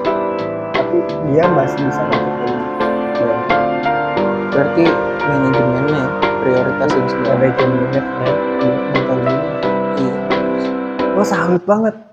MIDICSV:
0, 0, Header, 1, 5, 480
1, 0, Start_track
1, 0, Key_signature, 0, "major"
1, 0, Tempo, 684151
1, 1007, Time_signature, 4, 2, 24, 8
1, 8118, End_track
2, 0, Start_track
2, 0, Title_t, "Upright piano"
2, 0, Program_c, 0, 0
2, 0, Control_c, 0, 64, 127
2, 0, Note_on_c, 0, 40, 59
2, 0, Note_on_c, 0, 52, 57
2, 0, Note_on_c, 0, 55, 61
2, 0, Note_on_c, 0, 62, 60
2, 0, Note_on_c, 0, 64, 54
2, 0, Note_on_c, 0, 67, 49
2, 0, Note_on_c, 0, 71, 69
2, 0, Note_on_c, 0, 72, 64
2, 0, Note_on_c, 0, 74, 73
2, 41, Note_off_c, 0, 55, 0
2, 41, Note_off_c, 0, 64, 0
2, 41, Note_on_c, 0, 55, 64
2, 41, Note_on_c, 0, 64, 56
2, 43, Note_off_c, 0, 62, 0
2, 43, Note_on_c, 0, 62, 58
2, 45, Note_off_c, 0, 71, 0
2, 45, Note_on_c, 0, 71, 66
2, 47, Note_on_c, 0, 76, 68
2, 52, Note_off_c, 0, 67, 0
2, 52, Note_on_c, 0, 67, 46
2, 418, Note_off_c, 0, 55, 0
2, 418, Note_off_c, 0, 64, 0
2, 419, Note_off_c, 0, 62, 0
2, 420, Note_off_c, 0, 71, 0
2, 522, Note_on_c, 0, 64, 57
2, 523, Note_on_c, 0, 62, 54
2, 524, Note_on_c, 0, 55, 61
2, 525, Note_on_c, 0, 71, 63
2, 741, Note_off_c, 0, 76, 0
2, 900, Note_off_c, 0, 62, 0
2, 900, Note_off_c, 0, 64, 0
2, 901, Note_off_c, 0, 55, 0
2, 901, Note_off_c, 0, 71, 0
2, 977, Note_off_c, 0, 40, 0
2, 979, Note_off_c, 0, 52, 0
2, 984, Note_off_c, 0, 67, 0
2, 1005, Note_on_c, 0, 57, 72
2, 1006, Note_off_c, 0, 72, 0
2, 1006, Note_on_c, 0, 62, 71
2, 1006, Note_on_c, 0, 72, 85
2, 1007, Note_on_c, 0, 50, 62
2, 1009, Note_on_c, 0, 38, 62
2, 1010, Note_on_c, 0, 65, 67
2, 1017, Control_c, 0, 64, 0
2, 1022, Note_off_c, 0, 74, 0
2, 1134, Control_c, 0, 64, 127
2, 1381, Note_off_c, 0, 57, 0
2, 1381, Note_off_c, 0, 62, 0
2, 1381, Note_off_c, 0, 72, 0
2, 1383, Note_off_c, 0, 65, 0
2, 1476, Note_on_c, 0, 57, 57
2, 1478, Note_on_c, 0, 72, 69
2, 1479, Note_on_c, 0, 65, 52
2, 1480, Note_on_c, 0, 62, 51
2, 1856, Note_off_c, 0, 57, 0
2, 1857, Note_off_c, 0, 72, 0
2, 1858, Note_off_c, 0, 62, 0
2, 1858, Note_off_c, 0, 65, 0
2, 1960, Note_on_c, 0, 57, 65
2, 1962, Note_on_c, 0, 62, 56
2, 1962, Note_on_c, 0, 72, 68
2, 1965, Note_on_c, 0, 65, 57
2, 1968, Note_on_c, 0, 74, 82
2, 2196, Note_off_c, 0, 74, 0
2, 2206, Note_on_c, 0, 74, 75
2, 2338, Note_off_c, 0, 57, 0
2, 2339, Note_off_c, 0, 62, 0
2, 2339, Note_off_c, 0, 72, 0
2, 2340, Note_off_c, 0, 65, 0
2, 2452, Note_on_c, 0, 57, 60
2, 2452, Note_on_c, 0, 62, 57
2, 2453, Note_off_c, 0, 74, 0
2, 2453, Note_on_c, 0, 65, 59
2, 2454, Note_on_c, 0, 77, 89
2, 2456, Note_on_c, 0, 72, 67
2, 2693, Note_off_c, 0, 77, 0
2, 2703, Note_on_c, 0, 77, 84
2, 2705, Note_on_c, 0, 70, 63
2, 2824, Note_off_c, 0, 57, 0
2, 2824, Note_off_c, 0, 62, 0
2, 2824, Note_off_c, 0, 65, 0
2, 2826, Note_off_c, 0, 72, 0
2, 2898, Note_off_c, 0, 50, 0
2, 2899, Note_off_c, 0, 38, 0
2, 2912, Note_off_c, 0, 70, 0
2, 2921, Note_on_c, 0, 31, 59
2, 2921, Note_on_c, 0, 65, 62
2, 2922, Note_on_c, 0, 55, 66
2, 2922, Note_on_c, 0, 62, 60
2, 2922, Note_on_c, 0, 70, 70
2, 2924, Note_on_c, 0, 43, 58
2, 2937, Control_c, 0, 64, 0
2, 3054, Control_c, 0, 64, 127
2, 3172, Note_on_c, 0, 74, 77
2, 3188, Note_off_c, 0, 77, 0
2, 3298, Note_off_c, 0, 55, 0
2, 3298, Note_off_c, 0, 62, 0
2, 3298, Note_off_c, 0, 65, 0
2, 3298, Note_off_c, 0, 70, 0
2, 3402, Note_on_c, 0, 55, 62
2, 3402, Note_on_c, 0, 62, 58
2, 3403, Note_on_c, 0, 65, 59
2, 3403, Note_on_c, 0, 70, 67
2, 3416, Note_off_c, 0, 74, 0
2, 3421, Note_on_c, 0, 72, 68
2, 3637, Note_off_c, 0, 72, 0
2, 3645, Note_off_c, 0, 70, 0
2, 3649, Note_off_c, 0, 65, 0
2, 3656, Note_on_c, 0, 70, 85
2, 3660, Note_on_c, 0, 65, 50
2, 3778, Note_off_c, 0, 55, 0
2, 3778, Note_off_c, 0, 62, 0
2, 3876, Note_off_c, 0, 70, 0
2, 3878, Note_off_c, 0, 65, 0
2, 3887, Note_on_c, 0, 55, 66
2, 3887, Note_on_c, 0, 70, 74
2, 3888, Note_on_c, 0, 62, 64
2, 3889, Note_on_c, 0, 65, 64
2, 4259, Note_off_c, 0, 55, 0
2, 4259, Note_off_c, 0, 70, 0
2, 4260, Note_off_c, 0, 62, 0
2, 4260, Note_off_c, 0, 65, 0
2, 4365, Note_on_c, 0, 70, 90
2, 4367, Note_on_c, 0, 55, 80
2, 4367, Note_on_c, 0, 62, 73
2, 4370, Note_on_c, 0, 65, 68
2, 4736, Note_off_c, 0, 70, 0
2, 4738, Note_off_c, 0, 55, 0
2, 4738, Note_off_c, 0, 62, 0
2, 4739, Note_off_c, 0, 65, 0
2, 4810, Note_off_c, 0, 31, 0
2, 4811, Note_off_c, 0, 43, 0
2, 4839, Note_on_c, 0, 48, 70
2, 4842, Note_on_c, 0, 36, 74
2, 4842, Note_on_c, 0, 64, 74
2, 4843, Note_on_c, 0, 55, 87
2, 4843, Note_on_c, 0, 60, 74
2, 4844, Note_on_c, 0, 71, 86
2, 4849, Control_c, 0, 64, 0
2, 4960, Control_c, 0, 64, 127
2, 5214, Note_off_c, 0, 55, 0
2, 5214, Note_off_c, 0, 64, 0
2, 5215, Note_off_c, 0, 60, 0
2, 5215, Note_off_c, 0, 71, 0
2, 5313, Note_on_c, 0, 72, 70
2, 5323, Note_on_c, 0, 55, 62
2, 5323, Note_on_c, 0, 64, 55
2, 5326, Note_on_c, 0, 60, 57
2, 5693, Note_off_c, 0, 55, 0
2, 5694, Note_off_c, 0, 64, 0
2, 5695, Note_off_c, 0, 60, 0
2, 5789, Note_on_c, 0, 74, 76
2, 5798, Note_on_c, 0, 64, 59
2, 5799, Note_on_c, 0, 60, 56
2, 5800, Note_on_c, 0, 71, 69
2, 5801, Note_on_c, 0, 55, 65
2, 5808, Note_off_c, 0, 72, 0
2, 6017, Note_off_c, 0, 74, 0
2, 6027, Note_on_c, 0, 74, 87
2, 6171, Note_off_c, 0, 64, 0
2, 6172, Note_off_c, 0, 60, 0
2, 6172, Note_off_c, 0, 71, 0
2, 6173, Note_off_c, 0, 55, 0
2, 6273, Note_on_c, 0, 60, 61
2, 6274, Note_on_c, 0, 55, 66
2, 6275, Note_on_c, 0, 64, 62
2, 6275, Note_on_c, 0, 71, 69
2, 6500, Note_on_c, 0, 76, 81
2, 6510, Note_off_c, 0, 71, 0
2, 6520, Note_on_c, 0, 71, 54
2, 6526, Note_off_c, 0, 74, 0
2, 6649, Note_off_c, 0, 60, 0
2, 6650, Note_off_c, 0, 55, 0
2, 6650, Note_off_c, 0, 64, 0
2, 6727, Note_off_c, 0, 48, 0
2, 6729, Note_off_c, 0, 36, 0
2, 6746, Note_off_c, 0, 71, 0
2, 6752, Note_on_c, 0, 36, 55
2, 6756, Note_on_c, 0, 48, 57
2, 6756, Note_on_c, 0, 64, 59
2, 6756, Note_on_c, 0, 71, 72
2, 6757, Note_on_c, 0, 55, 62
2, 6757, Note_on_c, 0, 60, 55
2, 6766, Control_c, 0, 64, 0
2, 6877, Control_c, 0, 64, 127
2, 7130, Note_off_c, 0, 55, 0
2, 7130, Note_off_c, 0, 60, 0
2, 7130, Note_off_c, 0, 64, 0
2, 7130, Note_off_c, 0, 71, 0
2, 7225, Note_on_c, 0, 64, 67
2, 7226, Note_on_c, 0, 55, 70
2, 7227, Note_on_c, 0, 60, 67
2, 7228, Note_on_c, 0, 71, 80
2, 7605, Note_off_c, 0, 64, 0
2, 7606, Note_off_c, 0, 55, 0
2, 7606, Note_off_c, 0, 60, 0
2, 7607, Note_off_c, 0, 71, 0
2, 7709, Note_on_c, 0, 60, 72
2, 7711, Note_on_c, 0, 71, 81
2, 7713, Note_on_c, 0, 55, 77
2, 7714, Note_on_c, 0, 64, 66
2, 8090, Note_off_c, 0, 60, 0
2, 8091, Note_off_c, 0, 71, 0
2, 8092, Note_off_c, 0, 55, 0
2, 8093, Note_off_c, 0, 64, 0
2, 8118, Note_off_c, 0, 36, 0
2, 8118, Note_off_c, 0, 48, 0
2, 8118, Note_off_c, 0, 76, 0
2, 8118, End_track
3, 0, Start_track
3, 0, Title_t, "String section"
3, 0, Program_c, 1, 48
3, 1007, Note_on_c, 1, 53, 55
3, 1010, Note_on_c, 1, 65, 60
3, 1011, Note_on_c, 1, 50, 58
3, 1012, Note_on_c, 1, 60, 53
3, 2907, Note_off_c, 1, 53, 0
3, 2909, Note_off_c, 1, 50, 0
3, 2910, Note_off_c, 1, 60, 0
3, 2934, Note_on_c, 1, 62, 55
3, 2935, Note_on_c, 1, 55, 62
3, 2936, Note_on_c, 1, 70, 63
3, 4814, Note_off_c, 1, 65, 0
3, 4826, Note_off_c, 1, 70, 0
3, 4843, Note_on_c, 1, 64, 68
3, 4846, Note_on_c, 1, 48, 61
3, 6739, Note_off_c, 1, 48, 0
3, 6753, Note_on_c, 1, 48, 60
3, 8118, Note_off_c, 1, 48, 0
3, 8118, Note_off_c, 1, 55, 0
3, 8118, Note_off_c, 1, 62, 0
3, 8118, Note_off_c, 1, 64, 0
3, 8118, End_track
4, 0, Start_track
4, 0, Title_t, "Fingered electric bass"
4, 0, Program_c, 2, 33
4, 0, Note_on_c, 2, 40, 75
4, 255, Note_off_c, 2, 40, 0
4, 278, Note_on_c, 2, 33, 68
4, 498, Note_off_c, 2, 33, 0
4, 519, Note_on_c, 2, 35, 70
4, 739, Note_off_c, 2, 35, 0
4, 762, Note_on_c, 2, 38, 71
4, 980, Note_off_c, 2, 38, 0
4, 1005, Note_on_c, 2, 38, 63
4, 1224, Note_off_c, 2, 38, 0
4, 1244, Note_on_c, 2, 38, 73
4, 2178, Note_off_c, 2, 38, 0
4, 2445, Note_on_c, 2, 38, 72
4, 2663, Note_off_c, 2, 38, 0
4, 2683, Note_on_c, 2, 38, 78
4, 2902, Note_off_c, 2, 38, 0
4, 2926, Note_on_c, 2, 31, 74
4, 3143, Note_off_c, 2, 31, 0
4, 3170, Note_on_c, 2, 31, 79
4, 4098, Note_off_c, 2, 31, 0
4, 4357, Note_on_c, 2, 31, 78
4, 4576, Note_off_c, 2, 31, 0
4, 4600, Note_on_c, 2, 31, 82
4, 4818, Note_off_c, 2, 31, 0
4, 4840, Note_on_c, 2, 36, 81
4, 5057, Note_off_c, 2, 36, 0
4, 5076, Note_on_c, 2, 36, 77
4, 6006, Note_off_c, 2, 36, 0
4, 6268, Note_on_c, 2, 36, 81
4, 6489, Note_off_c, 2, 36, 0
4, 6514, Note_on_c, 2, 36, 84
4, 6732, Note_off_c, 2, 36, 0
4, 6752, Note_on_c, 2, 36, 74
4, 6971, Note_off_c, 2, 36, 0
4, 6992, Note_on_c, 2, 36, 72
4, 7928, Note_off_c, 2, 36, 0
4, 8118, End_track
5, 0, Start_track
5, 0, Title_t, "Drums"
5, 34, Note_on_c, 9, 42, 54
5, 35, Note_on_c, 9, 36, 54
5, 105, Note_off_c, 9, 42, 0
5, 106, Note_off_c, 9, 36, 0
5, 272, Note_on_c, 9, 42, 43
5, 342, Note_off_c, 9, 42, 0
5, 520, Note_on_c, 9, 36, 58
5, 521, Note_on_c, 9, 42, 69
5, 528, Note_on_c, 9, 37, 82
5, 590, Note_off_c, 9, 36, 0
5, 591, Note_off_c, 9, 42, 0
5, 598, Note_off_c, 9, 37, 0
5, 765, Note_on_c, 9, 42, 48
5, 835, Note_off_c, 9, 42, 0
5, 1004, Note_on_c, 9, 36, 75
5, 1007, Note_on_c, 9, 42, 58
5, 1074, Note_off_c, 9, 36, 0
5, 1077, Note_off_c, 9, 42, 0
5, 1246, Note_on_c, 9, 42, 47
5, 1316, Note_off_c, 9, 42, 0
5, 1488, Note_on_c, 9, 42, 56
5, 1495, Note_on_c, 9, 37, 82
5, 1558, Note_off_c, 9, 42, 0
5, 1565, Note_off_c, 9, 37, 0
5, 1733, Note_on_c, 9, 42, 43
5, 1803, Note_off_c, 9, 42, 0
5, 1968, Note_on_c, 9, 36, 56
5, 1971, Note_on_c, 9, 42, 51
5, 2038, Note_off_c, 9, 36, 0
5, 2041, Note_off_c, 9, 42, 0
5, 2209, Note_on_c, 9, 42, 39
5, 2279, Note_off_c, 9, 42, 0
5, 2450, Note_on_c, 9, 42, 58
5, 2457, Note_on_c, 9, 37, 81
5, 2520, Note_off_c, 9, 42, 0
5, 2527, Note_off_c, 9, 37, 0
5, 2687, Note_on_c, 9, 42, 43
5, 2757, Note_off_c, 9, 42, 0
5, 2926, Note_on_c, 9, 42, 58
5, 2927, Note_on_c, 9, 36, 75
5, 2997, Note_off_c, 9, 36, 0
5, 2997, Note_off_c, 9, 42, 0
5, 3169, Note_on_c, 9, 42, 43
5, 3239, Note_off_c, 9, 42, 0
5, 3405, Note_on_c, 9, 42, 63
5, 3412, Note_on_c, 9, 37, 84
5, 3476, Note_off_c, 9, 42, 0
5, 3483, Note_off_c, 9, 37, 0
5, 3646, Note_on_c, 9, 42, 43
5, 3716, Note_off_c, 9, 42, 0
5, 3886, Note_on_c, 9, 36, 55
5, 3887, Note_on_c, 9, 42, 53
5, 3956, Note_off_c, 9, 36, 0
5, 3957, Note_off_c, 9, 42, 0
5, 4128, Note_on_c, 9, 42, 44
5, 4198, Note_off_c, 9, 42, 0
5, 4366, Note_on_c, 9, 42, 65
5, 4373, Note_on_c, 9, 37, 83
5, 4436, Note_off_c, 9, 42, 0
5, 4443, Note_off_c, 9, 37, 0
5, 4606, Note_on_c, 9, 42, 49
5, 4676, Note_off_c, 9, 42, 0
5, 4840, Note_on_c, 9, 36, 81
5, 4841, Note_on_c, 9, 42, 58
5, 4910, Note_off_c, 9, 36, 0
5, 4912, Note_off_c, 9, 42, 0
5, 5084, Note_on_c, 9, 42, 46
5, 5154, Note_off_c, 9, 42, 0
5, 5322, Note_on_c, 9, 42, 61
5, 5329, Note_on_c, 9, 37, 84
5, 5392, Note_off_c, 9, 42, 0
5, 5399, Note_off_c, 9, 37, 0
5, 5564, Note_on_c, 9, 42, 45
5, 5634, Note_off_c, 9, 42, 0
5, 5796, Note_on_c, 9, 36, 57
5, 5799, Note_on_c, 9, 42, 55
5, 5866, Note_off_c, 9, 36, 0
5, 5869, Note_off_c, 9, 42, 0
5, 6041, Note_on_c, 9, 42, 40
5, 6111, Note_off_c, 9, 42, 0
5, 6278, Note_on_c, 9, 42, 61
5, 6285, Note_on_c, 9, 37, 86
5, 6348, Note_off_c, 9, 42, 0
5, 6355, Note_off_c, 9, 37, 0
5, 6521, Note_on_c, 9, 42, 45
5, 6591, Note_off_c, 9, 42, 0
5, 6754, Note_on_c, 9, 36, 76
5, 6756, Note_on_c, 9, 42, 55
5, 6824, Note_off_c, 9, 36, 0
5, 6826, Note_off_c, 9, 42, 0
5, 6995, Note_on_c, 9, 42, 44
5, 7065, Note_off_c, 9, 42, 0
5, 7230, Note_on_c, 9, 42, 61
5, 7237, Note_on_c, 9, 37, 81
5, 7300, Note_off_c, 9, 42, 0
5, 7307, Note_off_c, 9, 37, 0
5, 7468, Note_on_c, 9, 42, 45
5, 7539, Note_off_c, 9, 42, 0
5, 7711, Note_on_c, 9, 36, 55
5, 7711, Note_on_c, 9, 42, 59
5, 7781, Note_off_c, 9, 36, 0
5, 7781, Note_off_c, 9, 42, 0
5, 7952, Note_on_c, 9, 42, 44
5, 8022, Note_off_c, 9, 42, 0
5, 8118, End_track
0, 0, End_of_file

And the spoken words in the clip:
tapi dia masih bisa ngajak gue libur bayangin berarti manajemennya ya, prioritas dan segala jamannya keren kedua mental juga keren. Iya benar sih. Gue salut banget.